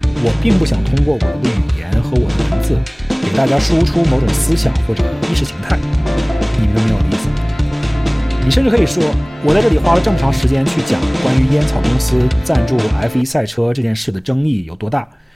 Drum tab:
RD |x---x---x-x-x-x-x---x---x---x---|x---x---x-x-x---x-x-x-x-x-x-x-x-|x---x---x-x-x-x-x---x---x---x---|x-x-x---x-x---x-----x---x-x-x-x-|
SD |--o-o---o---------------o-------|------o-o-----------o-o-o-o-o-o-|--o-o---o---------------o-------|------o-o---o-----o-----o-------|
BD |o---------------o---o-----o-o---|o---o---------------------------|o---------------o---o-----o-----|o---o-----------o-----o---------|

RD |x---x---x-x-x-x-x---x---x-------|x-x-x---x-x-x---x-x-x-x-x-x-xxxx|x---x---x-x-x-x-x---x---x---x---|
SD |--o-o---o---------------o-------|o-o---o-o-----------o-o-o-o-oooo|--o-o---o---------------o-------|
BD |o---------------o---o-----o-----|----o-----------o---------------|o---------------o---o-----o-----|